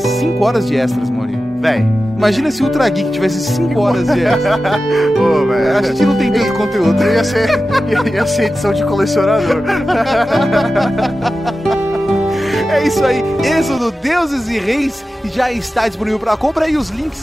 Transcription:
0, 0, Header, 1, 2, 480
1, 0, Start_track
1, 0, Key_signature, 0, "major"
1, 0, Tempo, 852273
1, 21, Time_signature, 4, 2, 24, 8
1, 4821, Tempo, 884956
1, 6741, Tempo, 862069
1, 7675, End_track
2, 0, Start_track
2, 0, Title_t, "Steel-string acoustic guitar"
2, 0, Program_c, 0, 25
2, 0, Note_on_c, 0, 50, 70
2, 0, Note_on_c, 0, 55, 53
2, 0, Note_on_c, 0, 62, 45
2, 22, Note_on_c, 0, 47, 84
2, 24, Note_on_c, 0, 71, 93
2, 272, Note_off_c, 0, 62, 0
2, 274, Note_on_c, 0, 59, 47
2, 512, Note_on_c, 0, 48, 62
2, 743, Note_off_c, 0, 47, 0
2, 748, Note_off_c, 0, 48, 0
2, 750, Note_on_c, 0, 47, 65
2, 991, Note_off_c, 0, 47, 0
2, 992, Note_off_c, 0, 50, 0
2, 993, Note_on_c, 0, 45, 71
2, 996, Note_off_c, 0, 59, 0
2, 1237, Note_on_c, 0, 66, 46
2, 1470, Note_off_c, 0, 45, 0
2, 1470, Note_off_c, 0, 55, 0
2, 1472, Note_on_c, 0, 50, 57
2, 1478, Note_on_c, 0, 62, 52
2, 1708, Note_off_c, 0, 66, 0
2, 1718, Note_on_c, 0, 66, 50
2, 1921, Note_off_c, 0, 62, 0
2, 1922, Note_off_c, 0, 66, 0
2, 1947, Note_off_c, 0, 71, 0
2, 1953, Note_on_c, 0, 47, 84
2, 2197, Note_on_c, 0, 71, 51
2, 2415, Note_off_c, 0, 71, 0
2, 2421, Note_on_c, 0, 71, 99
2, 2423, Note_off_c, 0, 50, 0
2, 2429, Note_off_c, 0, 47, 0
2, 2430, Note_on_c, 0, 50, 75
2, 2655, Note_off_c, 0, 71, 0
2, 2657, Note_on_c, 0, 69, 98
2, 2900, Note_off_c, 0, 69, 0
2, 2903, Note_on_c, 0, 67, 92
2, 2905, Note_off_c, 0, 50, 0
2, 2907, Note_on_c, 0, 48, 71
2, 2912, Note_on_c, 0, 55, 50
2, 2917, Note_on_c, 0, 60, 53
2, 3140, Note_off_c, 0, 60, 0
2, 3147, Note_on_c, 0, 60, 47
2, 3373, Note_off_c, 0, 55, 0
2, 3375, Note_on_c, 0, 55, 64
2, 3377, Note_on_c, 0, 71, 96
2, 3609, Note_off_c, 0, 71, 0
2, 3611, Note_on_c, 0, 72, 100
2, 3829, Note_off_c, 0, 48, 0
2, 3829, Note_off_c, 0, 60, 0
2, 3847, Note_off_c, 0, 72, 0
2, 3849, Note_on_c, 0, 71, 86
2, 3853, Note_on_c, 0, 43, 82
2, 3854, Note_off_c, 0, 55, 0
2, 3855, Note_off_c, 0, 67, 0
2, 3856, Note_on_c, 0, 50, 53
2, 3860, Note_on_c, 0, 59, 53
2, 3865, Note_on_c, 0, 62, 52
2, 4092, Note_off_c, 0, 62, 0
2, 4099, Note_on_c, 0, 62, 46
2, 4321, Note_off_c, 0, 50, 0
2, 4327, Note_off_c, 0, 59, 0
2, 4328, Note_on_c, 0, 50, 64
2, 4333, Note_on_c, 0, 59, 46
2, 4569, Note_off_c, 0, 62, 0
2, 4576, Note_on_c, 0, 62, 50
2, 4810, Note_off_c, 0, 50, 0
2, 4817, Note_on_c, 0, 50, 59
2, 5055, Note_off_c, 0, 62, 0
2, 5062, Note_on_c, 0, 62, 41
2, 5299, Note_off_c, 0, 50, 0
2, 5302, Note_off_c, 0, 59, 0
2, 5306, Note_on_c, 0, 50, 56
2, 5310, Note_on_c, 0, 59, 42
2, 5543, Note_off_c, 0, 62, 0
2, 5550, Note_on_c, 0, 62, 45
2, 5755, Note_off_c, 0, 43, 0
2, 5758, Note_off_c, 0, 62, 0
2, 5760, Note_off_c, 0, 59, 0
2, 5782, Note_off_c, 0, 71, 0
2, 5785, Note_on_c, 0, 64, 76
2, 5789, Note_on_c, 0, 48, 72
2, 5790, Note_off_c, 0, 50, 0
2, 5792, Note_on_c, 0, 52, 46
2, 5797, Note_on_c, 0, 55, 49
2, 5799, Note_on_c, 0, 62, 46
2, 6024, Note_off_c, 0, 55, 0
2, 6030, Note_on_c, 0, 55, 39
2, 6257, Note_off_c, 0, 52, 0
2, 6263, Note_on_c, 0, 52, 61
2, 6264, Note_off_c, 0, 48, 0
2, 6496, Note_off_c, 0, 64, 0
2, 6499, Note_on_c, 0, 67, 90
2, 6726, Note_off_c, 0, 67, 0
2, 6732, Note_on_c, 0, 67, 84
2, 6740, Note_on_c, 0, 43, 58
2, 6977, Note_off_c, 0, 67, 0
2, 6982, Note_on_c, 0, 69, 95
2, 7217, Note_off_c, 0, 52, 0
2, 7219, Note_on_c, 0, 50, 54
2, 7220, Note_off_c, 0, 69, 0
2, 7222, Note_on_c, 0, 67, 90
2, 7457, Note_off_c, 0, 50, 0
2, 7458, Note_off_c, 0, 67, 0
2, 7459, Note_on_c, 0, 52, 61
2, 7460, Note_on_c, 0, 64, 84
2, 7671, Note_off_c, 0, 43, 0
2, 7675, Note_off_c, 0, 52, 0
2, 7675, Note_off_c, 0, 55, 0
2, 7675, Note_off_c, 0, 62, 0
2, 7675, Note_off_c, 0, 64, 0
2, 7675, End_track
0, 0, End_of_file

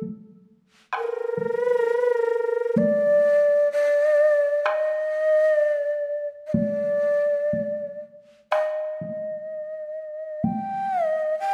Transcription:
0, 0, Header, 1, 3, 480
1, 0, Start_track
1, 0, Tempo, 904977
1, 491, Time_signature, 4, 2, 24, 8
1, 971, Tempo, 938967
1, 2411, Tempo, 947867
1, 3371, Tempo, 978793
1, 4331, Tempo, 958466
1, 5852, End_track
2, 0, Start_track
2, 0, Title_t, "Shakuhachi"
2, 0, Program_c, 0, 77
2, 515, Note_on_c, 0, 70, 82
2, 849, Note_off_c, 0, 70, 0
2, 849, Note_on_c, 0, 71, 82
2, 939, Note_off_c, 0, 71, 0
2, 939, Note_on_c, 0, 70, 82
2, 1032, Note_off_c, 0, 70, 0
2, 1032, Note_on_c, 0, 71, 82
2, 1119, Note_off_c, 0, 71, 0
2, 1119, Note_on_c, 0, 70, 82
2, 1454, Note_on_c, 0, 74, 86
2, 1462, Note_off_c, 0, 70, 0
2, 1932, Note_off_c, 0, 74, 0
2, 1938, Note_on_c, 0, 74, 88
2, 2412, Note_on_c, 0, 75, 82
2, 2419, Note_off_c, 0, 74, 0
2, 2888, Note_off_c, 0, 75, 0
2, 2888, Note_on_c, 0, 74, 82
2, 3235, Note_off_c, 0, 74, 0
2, 3334, Note_on_c, 0, 75, 44
2, 3362, Note_on_c, 0, 74, 70
2, 3370, Note_off_c, 0, 75, 0
2, 4089, Note_off_c, 0, 74, 0
2, 4338, Note_on_c, 0, 75, 64
2, 5303, Note_on_c, 0, 79, 75
2, 5310, Note_off_c, 0, 75, 0
2, 5623, Note_off_c, 0, 79, 0
2, 5623, Note_on_c, 0, 75, 75
2, 5776, Note_off_c, 0, 75, 0
2, 5783, Note_on_c, 0, 79, 87
2, 5852, Note_off_c, 0, 79, 0
2, 5852, End_track
3, 0, Start_track
3, 0, Title_t, "Taiko and cinematic ensemble drums"
3, 9, Note_on_c, 9, 48, 32
3, 62, Note_off_c, 9, 48, 0
3, 495, Note_on_c, 9, 37, 47
3, 548, Note_off_c, 9, 37, 0
3, 729, Note_on_c, 9, 48, 33
3, 782, Note_off_c, 9, 48, 0
3, 1447, Note_on_c, 9, 48, 53
3, 1499, Note_off_c, 9, 48, 0
3, 2415, Note_on_c, 9, 37, 55
3, 2466, Note_off_c, 9, 37, 0
3, 3370, Note_on_c, 9, 48, 54
3, 3419, Note_off_c, 9, 48, 0
3, 3855, Note_on_c, 9, 48, 39
3, 3904, Note_off_c, 9, 48, 0
3, 4342, Note_on_c, 9, 37, 47
3, 4392, Note_off_c, 9, 37, 0
3, 4588, Note_on_c, 9, 48, 35
3, 4638, Note_off_c, 9, 48, 0
3, 5302, Note_on_c, 9, 48, 47
3, 5352, Note_off_c, 9, 48, 0
3, 5852, End_track
0, 0, End_of_file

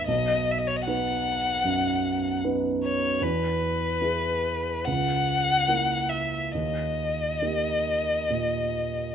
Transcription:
0, 0, Header, 1, 3, 480
1, 0, Start_track
1, 0, Tempo, 788436
1, 46, Time_signature, 4, 2, 24, 8
1, 2445, Tempo, 840336
1, 3885, Tempo, 879765
1, 5308, End_track
2, 0, Start_track
2, 0, Title_t, "Violin"
2, 0, Program_c, 0, 40
2, 40, Note_on_c, 0, 75, 58
2, 311, Note_on_c, 0, 76, 44
2, 320, Note_off_c, 0, 75, 0
2, 355, Note_on_c, 0, 75, 46
2, 364, Note_off_c, 0, 76, 0
2, 410, Note_on_c, 0, 73, 48
2, 419, Note_off_c, 0, 75, 0
2, 464, Note_on_c, 0, 75, 48
2, 473, Note_off_c, 0, 73, 0
2, 522, Note_off_c, 0, 75, 0
2, 526, Note_on_c, 0, 78, 60
2, 1461, Note_off_c, 0, 78, 0
2, 1730, Note_on_c, 0, 73, 52
2, 1964, Note_on_c, 0, 71, 57
2, 1973, Note_off_c, 0, 73, 0
2, 2919, Note_on_c, 0, 78, 59
2, 2927, Note_off_c, 0, 71, 0
2, 3629, Note_on_c, 0, 76, 42
2, 3637, Note_off_c, 0, 78, 0
2, 3873, Note_on_c, 0, 75, 48
2, 3882, Note_off_c, 0, 76, 0
2, 5308, Note_off_c, 0, 75, 0
2, 5308, End_track
3, 0, Start_track
3, 0, Title_t, "Grand piano"
3, 0, Program_c, 1, 0
3, 0, Control_c, 1, 64, 127
3, 48, Note_on_c, 1, 35, 43
3, 55, Control_c, 1, 64, 0
3, 143, Control_c, 1, 64, 127
3, 520, Note_off_c, 1, 35, 0
3, 532, Note_on_c, 1, 59, 33
3, 532, Note_on_c, 1, 63, 33
3, 537, Note_on_c, 1, 71, 33
3, 981, Note_off_c, 1, 59, 0
3, 981, Note_off_c, 1, 63, 0
3, 984, Note_off_c, 1, 71, 0
3, 1001, Note_on_c, 1, 42, 40
3, 1467, Note_off_c, 1, 42, 0
3, 1487, Note_on_c, 1, 59, 32
3, 1488, Note_on_c, 1, 63, 33
3, 1492, Note_on_c, 1, 71, 37
3, 1937, Note_off_c, 1, 59, 0
3, 1938, Note_off_c, 1, 63, 0
3, 1940, Note_off_c, 1, 71, 0
3, 1955, Note_on_c, 1, 40, 44
3, 1971, Control_c, 1, 64, 0
3, 2077, Control_c, 1, 64, 127
3, 2427, Note_off_c, 1, 40, 0
3, 2444, Note_on_c, 1, 59, 32
3, 2445, Note_on_c, 1, 64, 30
3, 2451, Note_on_c, 1, 68, 34
3, 2909, Note_off_c, 1, 59, 0
3, 2910, Note_off_c, 1, 64, 0
3, 2913, Note_off_c, 1, 68, 0
3, 2932, Note_on_c, 1, 37, 39
3, 2941, Control_c, 1, 64, 0
3, 3037, Control_c, 1, 64, 127
3, 3383, Note_off_c, 1, 37, 0
3, 3395, Note_on_c, 1, 58, 25
3, 3399, Note_on_c, 1, 64, 26
3, 3401, Note_on_c, 1, 70, 28
3, 3859, Note_off_c, 1, 58, 0
3, 3861, Note_off_c, 1, 64, 0
3, 3862, Note_off_c, 1, 70, 0
3, 3889, Note_on_c, 1, 39, 33
3, 3893, Control_c, 1, 64, 0
3, 3985, Control_c, 1, 64, 127
3, 4352, Note_off_c, 1, 39, 0
3, 4366, Note_on_c, 1, 58, 24
3, 4367, Note_on_c, 1, 63, 25
3, 4369, Note_on_c, 1, 67, 28
3, 4822, Note_off_c, 1, 58, 0
3, 4823, Note_off_c, 1, 63, 0
3, 4824, Note_off_c, 1, 67, 0
3, 4848, Note_on_c, 1, 46, 28
3, 5308, Note_off_c, 1, 46, 0
3, 5308, End_track
0, 0, End_of_file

